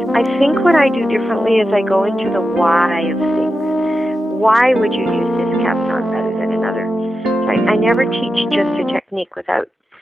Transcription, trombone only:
0, 0, Header, 1, 2, 480
1, 0, Start_track
1, 0, Key_signature, -2, "major"
1, 0, Tempo, 625000
1, 49, Time_signature, 4, 2, 24, 8
1, 6912, End_track
2, 0, Start_track
2, 0, Title_t, "Trombone"
2, 0, Program_c, 0, 57
2, 54, Note_on_c, 0, 60, 101
2, 501, Note_off_c, 0, 60, 0
2, 536, Note_on_c, 0, 60, 95
2, 756, Note_off_c, 0, 60, 0
2, 775, Note_on_c, 0, 58, 90
2, 1015, Note_on_c, 0, 57, 100
2, 1026, Note_off_c, 0, 58, 0
2, 1256, Note_on_c, 0, 55, 89
2, 1268, Note_off_c, 0, 57, 0
2, 1497, Note_on_c, 0, 57, 92
2, 1509, Note_off_c, 0, 55, 0
2, 1736, Note_on_c, 0, 58, 96
2, 1748, Note_off_c, 0, 57, 0
2, 1974, Note_on_c, 0, 60, 114
2, 1986, Note_off_c, 0, 58, 0
2, 2244, Note_off_c, 0, 60, 0
2, 2458, Note_on_c, 0, 63, 108
2, 2677, Note_off_c, 0, 63, 0
2, 2697, Note_on_c, 0, 63, 106
2, 3383, Note_off_c, 0, 63, 0
2, 3654, Note_on_c, 0, 58, 100
2, 4376, Note_on_c, 0, 60, 118
2, 4388, Note_off_c, 0, 58, 0
2, 4618, Note_on_c, 0, 57, 101
2, 4629, Note_off_c, 0, 60, 0
2, 4853, Note_off_c, 0, 57, 0
2, 4860, Note_on_c, 0, 57, 94
2, 5544, Note_off_c, 0, 57, 0
2, 6057, Note_on_c, 0, 58, 94
2, 6502, Note_off_c, 0, 58, 0
2, 6534, Note_on_c, 0, 62, 108
2, 6776, Note_on_c, 0, 60, 103
2, 6787, Note_off_c, 0, 62, 0
2, 6912, Note_off_c, 0, 60, 0
2, 6912, End_track
0, 0, End_of_file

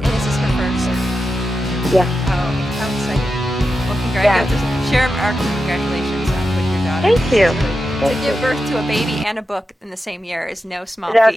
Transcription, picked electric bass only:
0, 0, Header, 1, 2, 480
1, 0, Start_track
1, 0, Tempo, 888889
1, 24, Time_signature, 4, 2, 24, 8
1, 4986, End_track
2, 0, Start_track
2, 0, Title_t, "Picked electric bass"
2, 0, Program_c, 0, 34
2, 28, Note_on_c, 0, 37, 88
2, 249, Note_off_c, 0, 37, 0
2, 266, Note_on_c, 0, 35, 87
2, 1204, Note_off_c, 0, 35, 0
2, 1228, Note_on_c, 0, 37, 93
2, 1685, Note_off_c, 0, 37, 0
2, 1707, Note_on_c, 0, 47, 105
2, 1929, Note_off_c, 0, 47, 0
2, 1948, Note_on_c, 0, 35, 94
2, 2405, Note_off_c, 0, 35, 0
2, 2430, Note_on_c, 0, 37, 101
2, 2651, Note_off_c, 0, 37, 0
2, 2669, Note_on_c, 0, 40, 93
2, 2891, Note_off_c, 0, 40, 0
2, 2906, Note_on_c, 0, 37, 94
2, 3364, Note_off_c, 0, 37, 0
2, 3389, Note_on_c, 0, 42, 96
2, 3845, Note_off_c, 0, 42, 0
2, 3866, Note_on_c, 0, 28, 101
2, 4089, Note_off_c, 0, 28, 0
2, 4106, Note_on_c, 0, 38, 91
2, 4986, Note_off_c, 0, 38, 0
2, 4986, End_track
0, 0, End_of_file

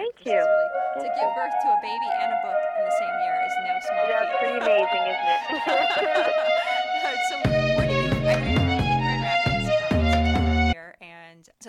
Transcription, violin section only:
0, 0, Header, 1, 2, 480
1, 0, Start_track
1, 0, Tempo, 447761
1, 301, Time_signature, 4, 2, 24, 8
1, 11507, End_track
2, 0, Start_track
2, 0, Title_t, "Violin section"
2, 0, Program_c, 0, 48
2, 299, Note_on_c, 0, 75, 105
2, 751, Note_off_c, 0, 75, 0
2, 782, Note_on_c, 0, 73, 78
2, 1120, Note_off_c, 0, 73, 0
2, 1138, Note_on_c, 0, 75, 78
2, 1341, Note_off_c, 0, 75, 0
2, 1378, Note_on_c, 0, 77, 79
2, 1581, Note_off_c, 0, 77, 0
2, 1625, Note_on_c, 0, 78, 83
2, 1724, Note_off_c, 0, 78, 0
2, 1738, Note_on_c, 0, 80, 90
2, 1941, Note_off_c, 0, 80, 0
2, 1986, Note_on_c, 0, 82, 81
2, 2185, Note_off_c, 0, 82, 0
2, 2223, Note_on_c, 0, 77, 114
2, 2673, Note_off_c, 0, 77, 0
2, 2702, Note_on_c, 0, 75, 83
2, 3040, Note_off_c, 0, 75, 0
2, 3060, Note_on_c, 0, 77, 87
2, 3262, Note_off_c, 0, 77, 0
2, 3302, Note_on_c, 0, 78, 75
2, 3503, Note_off_c, 0, 78, 0
2, 3539, Note_on_c, 0, 78, 90
2, 4104, Note_off_c, 0, 78, 0
2, 4146, Note_on_c, 0, 75, 110
2, 4595, Note_off_c, 0, 75, 0
2, 4625, Note_on_c, 0, 73, 90
2, 4962, Note_off_c, 0, 73, 0
2, 4983, Note_on_c, 0, 75, 79
2, 5184, Note_off_c, 0, 75, 0
2, 5224, Note_on_c, 0, 77, 86
2, 5425, Note_off_c, 0, 77, 0
2, 5464, Note_on_c, 0, 78, 84
2, 5564, Note_off_c, 0, 78, 0
2, 5580, Note_on_c, 0, 80, 81
2, 5782, Note_off_c, 0, 80, 0
2, 5822, Note_on_c, 0, 82, 79
2, 6023, Note_off_c, 0, 82, 0
2, 6061, Note_on_c, 0, 77, 105
2, 6512, Note_off_c, 0, 77, 0
2, 6544, Note_on_c, 0, 75, 89
2, 6881, Note_off_c, 0, 75, 0
2, 6903, Note_on_c, 0, 77, 84
2, 7104, Note_off_c, 0, 77, 0
2, 7140, Note_on_c, 0, 78, 74
2, 7342, Note_off_c, 0, 78, 0
2, 7386, Note_on_c, 0, 78, 88
2, 7948, Note_off_c, 0, 78, 0
2, 7978, Note_on_c, 0, 75, 103
2, 8431, Note_off_c, 0, 75, 0
2, 8463, Note_on_c, 0, 73, 87
2, 8800, Note_off_c, 0, 73, 0
2, 8818, Note_on_c, 0, 75, 83
2, 9021, Note_off_c, 0, 75, 0
2, 9058, Note_on_c, 0, 77, 81
2, 9261, Note_off_c, 0, 77, 0
2, 9305, Note_on_c, 0, 78, 92
2, 9404, Note_off_c, 0, 78, 0
2, 9418, Note_on_c, 0, 80, 88
2, 9621, Note_off_c, 0, 80, 0
2, 9665, Note_on_c, 0, 82, 83
2, 9865, Note_off_c, 0, 82, 0
2, 9902, Note_on_c, 0, 77, 119
2, 10353, Note_off_c, 0, 77, 0
2, 10381, Note_on_c, 0, 75, 90
2, 10720, Note_off_c, 0, 75, 0
2, 10740, Note_on_c, 0, 77, 92
2, 10942, Note_off_c, 0, 77, 0
2, 10982, Note_on_c, 0, 78, 76
2, 11184, Note_off_c, 0, 78, 0
2, 11219, Note_on_c, 0, 78, 91
2, 11507, Note_off_c, 0, 78, 0
2, 11507, End_track
0, 0, End_of_file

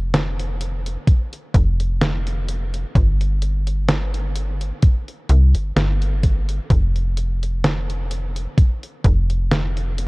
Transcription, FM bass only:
0, 0, Header, 1, 2, 480
1, 0, Start_track
1, 0, Tempo, 937500
1, 1511, Time_signature, 4, 2, 24, 8
1, 5156, End_track
2, 0, Start_track
2, 0, Title_t, "FM bass"
2, 0, Program_c, 0, 39
2, 0, Note_on_c, 0, 29, 98
2, 496, Note_off_c, 0, 29, 0
2, 791, Note_on_c, 0, 29, 94
2, 1456, Note_off_c, 0, 29, 0
2, 1510, Note_on_c, 0, 31, 96
2, 2415, Note_off_c, 0, 31, 0
2, 2711, Note_on_c, 0, 36, 94
2, 2838, Note_off_c, 0, 36, 0
2, 2841, Note_on_c, 0, 31, 45
2, 2929, Note_off_c, 0, 31, 0
2, 2951, Note_on_c, 0, 31, 81
2, 3376, Note_off_c, 0, 31, 0
2, 3430, Note_on_c, 0, 29, 97
2, 4336, Note_off_c, 0, 29, 0
2, 4633, Note_on_c, 0, 29, 98
2, 5156, Note_off_c, 0, 29, 0
2, 5156, End_track
0, 0, End_of_file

